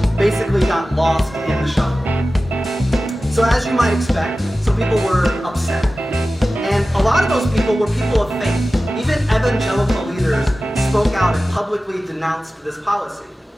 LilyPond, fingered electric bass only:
\new Staff \with { instrumentName = "Fingered electric bass" } { \clef bass \time 4/4 \key a \minor \tempo 4 = 104 a,,8. c,16 r8 d,8 r8 d,8 c,8 f,,8~ | f,,8. c,16 r8 d,8. r16 e,8 f,16 r16 g,16 gis,,16 | a,,8. c,16 r8 e,8 r8 e,8 a,16 r16 f,,16 e,,16 | f,,8. g,,16 r8 a,,8 r8 a,,8 f,16 r16 f,,16 gis,,16 |
a,,8. c,16 r8 c,8 r8 c,8 r16 a,,16 f,8 | }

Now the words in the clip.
basically got lost in the shuffle. So, as you might expect, some people were upset. And a lot of those people were people of faith. Even evangelical leaders spoke out and publicly denounced this policy.